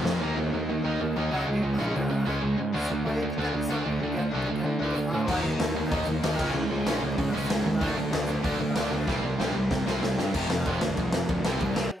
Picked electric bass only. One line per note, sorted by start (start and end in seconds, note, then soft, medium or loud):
0.05 0.21 F2 medium
0.21 0.33 D#2 medium
0.37 0.49 D#2 medium
0.53 0.76 D#2 medium
0.84 0.96 D#2 medium
1.01 1.12 D#2 medium
1.16 1.28 D#2 medium
1.32 1.44 C#2 medium
1.48 1.59 C#2 medium
1.63 1.75 C#2 medium
1.79 1.91 A#1 medium
1.96 2.07 C#2 medium
2.11 2.23 C#3 medium
2.27 2.39 C#2 medium
2.43 2.54 C#2 medium
2.58 2.70 G#2 medium
2.74 2.86 D2 medium
2.90 3.02 D2 medium
3.06 3.30 D2 medium
3.38 3.50 D2 medium
3.54 3.66 D2 medium
3.70 3.81 D2 medium
3.86 3.98 D2 medium
4.02 4.13 D2 loud
4.17 4.29 D2 medium
4.33 4.45 C2 medium
4.48 4.60 D2 medium
4.64 4.76 D3 medium
4.80 4.92 D2 medium
4.96 5.08 D2 medium
5.13 5.24 A2 medium
5.28 5.39 D#2 medium
5.44 5.55 D#2 medium
5.59 5.82 D#2 medium
5.92 6.03 D#2 medium
6.07 6.19 D#2 medium
6.23 6.35 D#2 medium
6.39 6.51 C#2 medium
6.54 6.66 C#2 medium
6.70 6.82 C#2 medium
6.86 6.98 A#1 medium
7.02 7.14 C#2 medium
7.18 7.30 C#3 medium
7.33 7.45 C#2 medium
7.49 7.61 C#2 medium
7.66 7.77 D#2 medium
7.81 7.93 D2 medium
7.97 8.08 D2 medium
8.12 8.36 D2 medium
8.44 8.56 D2 medium
8.60 8.72 D2 medium
8.75 8.87 D2 medium
8.91 9.03 D2 medium
9.07 9.19 C2 loud
9.23 9.35 C2 medium
9.39 9.51 A#1 medium
9.55 9.67 C2 medium
9.71 9.83 C3 medium
9.86 9.98 C2 medium
10.02 10.14 C2 medium
10.18 10.30 G2 medium
10.34 10.46 F1 medium
10.49 10.61 F1 medium
10.66 10.78 F1 medium
10.82 10.93 D2 medium
10.97 11.09 C2 medium
11.13 11.25 F1 medium
11.29 11.41 D2 loud
11.45 11.57 C2 medium
11.61 11.73 C2 loud
11.77 11.88 C2 medium